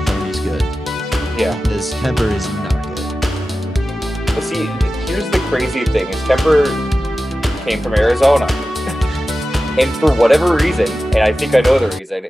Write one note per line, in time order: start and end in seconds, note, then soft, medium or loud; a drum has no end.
0.00 5.82 A3 medium
0.00 3.72 D4 medium
0.00 0.63 F#4 loud
0.00 3.72 F#4 medium
0.07 0.19 D2 medium
0.07 0.19 D3 loud
0.07 kick loud
0.07 snare loud
0.07 clap loud
0.07 closed hi-hat loud
0.20 0.25 F#3 medium
0.20 closed hi-hat soft
0.34 0.57 D2 medium
0.34 0.38 A3 medium
0.34 open hi-hat loud
0.47 0.55 A3 medium
0.59 0.83 D2 medium
0.59 0.68 D3 medium
0.59 0.71 A4 loud
0.59 kick loud
0.59 closed hi-hat loud
0.73 0.78 A4 medium
0.73 closed hi-hat soft
0.86 0.98 D2 medium
0.86 0.98 D4 medium
0.86 1.40 B4 loud
0.86 open hi-hat loud
0.99 1.07 D3 loud
0.99 closed hi-hat soft
1.13 1.36 D2 loud
1.13 1.24 D3 loud
1.13 kick loud
1.13 snare loud
1.13 clap loud
1.13 closed hi-hat loud
1.26 1.30 F#3 medium
1.26 closed hi-hat soft
1.39 1.50 D2 medium
1.39 1.44 A3 medium
1.39 1.63 A4 loud
1.39 open hi-hat loud
1.52 1.60 A3 medium
1.52 closed hi-hat soft
1.65 1.77 D2 medium
1.65 1.73 D3 medium
1.65 1.92 A4 loud
1.65 kick loud
1.65 closed hi-hat loud
1.78 1.83 A4 medium
1.78 closed hi-hat soft
1.91 2.15 D2 medium
1.91 2.03 D4 medium
1.91 3.45 F#4 loud
1.91 open hi-hat loud
2.05 2.13 D3 loud
2.05 closed hi-hat soft
2.18 2.41 D2 loud
2.18 2.30 D3 loud
2.18 kick loud
2.18 snare loud
2.18 clap loud
2.18 closed hi-hat medium
2.31 2.36 F#3 medium
2.31 closed hi-hat soft
2.44 2.67 D2 medium
2.44 2.49 A3 medium
2.44 snare soft
2.44 open hi-hat loud
2.57 2.65 A3 medium
2.70 2.94 D2 medium
2.70 2.78 D3 medium
2.70 kick loud
2.70 closed hi-hat medium
2.84 2.88 A4 medium
2.84 closed hi-hat soft
2.97 3.20 D2 medium
2.97 3.09 D4 medium
2.97 open hi-hat loud
3.10 3.18 D3 loud
3.10 closed hi-hat soft
3.23 3.46 F#2 medium
3.23 3.35 D3 loud
3.23 kick loud
3.23 snare loud
3.23 clap loud
3.23 closed hi-hat medium
3.36 3.41 F#3 medium
3.36 closed hi-hat soft
3.49 3.73 F#2 loud
3.49 3.54 A3 medium
3.49 open hi-hat loud
3.62 3.70 A3 medium
3.62 closed hi-hat soft
3.76 3.99 A1 loud
3.76 3.83 E3 medium
3.76 7.93 C4 medium
3.76 7.93 E4 medium
3.76 4.84 G4 loud
3.76 kick loud
3.76 closed hi-hat medium
3.89 3.93 C5 medium
3.89 closed hi-hat soft
4.02 4.25 A1 medium
4.02 4.14 E4 medium
4.02 open hi-hat loud
4.15 4.23 E3 loud
4.15 closed hi-hat soft
4.28 4.40 A1 medium
4.28 4.40 E3 loud
4.28 kick loud
4.28 snare loud
4.28 clap loud
4.28 closed hi-hat medium
4.41 4.46 A3 medium
4.41 closed hi-hat soft
4.54 4.78 A1 medium
4.54 4.59 C4 medium
4.54 open hi-hat loud
4.68 4.76 C4 medium
4.81 5.04 A1 medium
4.81 4.89 E3 medium
4.81 5.08 A4 loud
4.81 kick loud
4.81 closed hi-hat medium
4.94 4.99 C5 medium
4.94 closed hi-hat soft
5.07 5.19 A1 medium
5.07 5.19 E4 medium
5.07 5.56 B4 loud
5.07 open hi-hat loud
5.20 5.28 E3 loud
5.20 closed hi-hat soft
5.33 5.57 A1 loud
5.33 5.45 E3 loud
5.33 kick loud
5.33 snare loud
5.33 clap loud
5.33 closed hi-hat medium
5.47 5.51 A3 medium
5.47 closed hi-hat soft
5.60 5.71 A1 medium
5.60 5.65 C4 medium
5.60 5.85 A4 loud
5.60 open hi-hat loud
5.73 5.81 C4 medium
5.73 closed hi-hat soft
5.86 5.98 C2 loud
5.86 5.94 E3 medium
5.86 7.95 G3 medium
5.86 6.14 A4 loud
5.86 kick loud
5.86 closed hi-hat medium
5.99 6.04 C5 medium
5.99 closed hi-hat soft
6.12 6.36 C2 medium
6.12 6.24 E4 medium
6.12 7.67 G4 medium
6.12 open hi-hat loud
6.25 6.33 E3 loud
6.25 closed hi-hat soft
6.39 6.62 C2 loud
6.39 6.51 E3 loud
6.39 kick loud
6.39 snare loud
6.39 clap loud
6.39 closed hi-hat medium
6.52 6.57 G3 medium
6.52 closed hi-hat soft
6.65 6.88 C2 medium
6.65 6.70 C4 medium
6.65 snare soft
6.65 open hi-hat loud
6.78 6.86 C4 medium
6.91 7.15 G1 medium
6.91 6.99 E3 medium
6.91 kick loud
6.91 closed hi-hat medium
7.04 7.09 C5 medium
7.04 closed hi-hat soft
7.18 7.41 C2 medium
7.18 7.30 E4 medium
7.18 open hi-hat loud
7.31 7.39 E3 loud
7.31 closed hi-hat soft
7.44 7.56 G1 medium
7.44 7.56 E3 loud
7.44 kick loud
7.44 snare loud
7.44 clap loud
7.44 closed hi-hat medium
7.57 7.62 G3 medium
7.57 closed hi-hat soft
7.70 7.94 G1 loud
7.70 7.75 C4 medium
7.70 open hi-hat loud
7.83 7.91 C4 medium
7.83 closed hi-hat soft
7.96 8.20 D2 loud
7.96 8.05 D3 medium
7.96 12.00 A3 medium
7.96 12.00 D4 medium
7.96 9.05 F#4 loud
7.96 12.00 F#4 medium
7.96 kick loud
7.96 closed hi-hat medium
7.96 cabasa soft
8.10 8.15 A4 medium
8.10 closed hi-hat soft
8.23 8.46 D2 medium
8.23 8.35 D4 medium
8.23 open hi-hat loud
8.23 cabasa medium
8.36 8.44 D3 loud
8.36 closed hi-hat soft
8.36 cabasa soft
8.49 8.61 D2 medium
8.49 8.61 D3 loud
8.49 kick loud
8.49 snare loud
8.49 clap loud
8.49 closed hi-hat medium
8.49 cabasa soft
8.62 8.67 F#3 medium
8.62 closed hi-hat soft
8.76 8.99 D2 medium
8.76 8.80 A3 medium
8.76 open hi-hat loud
8.76 cabasa medium
8.89 8.97 A3 medium
8.89 cabasa soft
9.01 9.25 D2 medium
9.01 9.10 D3 medium
9.01 9.29 A4 loud
9.01 kick loud
9.01 closed hi-hat medium
9.01 cabasa soft
9.15 9.20 A4 medium
9.15 closed hi-hat soft
9.28 9.40 D2 medium
9.28 9.40 D4 medium
9.28 9.82 B4 loud
9.28 open hi-hat loud
9.28 cabasa medium
9.41 9.49 D3 loud
9.41 closed hi-hat soft
9.41 cabasa soft
9.55 9.78 D2 loud
9.55 9.66 D3 loud
9.55 kick loud
9.55 snare loud
9.55 clap loud
9.55 closed hi-hat medium
9.55 cabasa soft
9.68 9.72 F#3 medium
9.68 closed hi-hat soft
9.80 9.93 D2 medium
9.80 9.86 A3 medium
9.80 10.06 A4 loud
9.80 open hi-hat loud
9.80 cabasa medium
9.94 10.02 A3 medium
9.94 closed hi-hat soft
9.94 cabasa soft
10.07 10.19 D2 loud
10.07 10.15 D3 medium
10.07 10.34 A4 loud
10.07 kick loud
10.07 closed hi-hat medium
10.07 cabasa soft
10.20 10.25 A4 medium
10.20 closed hi-hat soft
10.33 10.57 D2 medium
10.33 10.45 D4 medium
10.33 11.87 F#4 loud
10.33 open hi-hat loud
10.33 cabasa medium
10.47 10.55 D3 loud
10.47 closed hi-hat soft
10.47 cabasa soft
10.60 10.83 D2 loud
10.60 10.72 D3 loud
10.60 kick loud
10.60 snare loud
10.60 clap loud
10.60 closed hi-hat medium
10.60 cabasa soft
10.73 10.78 F#3 medium
10.73 closed hi-hat soft
10.86 11.09 D2 medium
10.86 10.91 A3 medium
10.86 snare soft
10.86 open hi-hat loud
10.86 cabasa medium
10.99 11.07 A3 medium
10.99 cabasa soft
11.13 11.36 D2 medium
11.13 11.20 D3 medium
11.13 kick loud
11.13 closed hi-hat medium
11.13 cabasa soft
11.26 11.30 A4 medium
11.26 closed hi-hat soft
11.39 11.62 D2 medium
11.39 11.51 D4 medium
11.39 open hi-hat loud
11.39 cabasa medium
11.52 11.60 D3 loud
11.52 closed hi-hat soft
11.52 cabasa soft
11.65 11.88 F#2 loud
11.65 11.77 D3 loud
11.65 kick loud
11.65 snare loud
11.65 clap loud
11.65 closed hi-hat medium
11.65 cabasa soft
11.78 11.83 F#3 medium
11.78 closed hi-hat soft
11.91 12.00 F#2 loud
11.91 11.96 A3 medium
11.91 open hi-hat loud
11.91 cabasa medium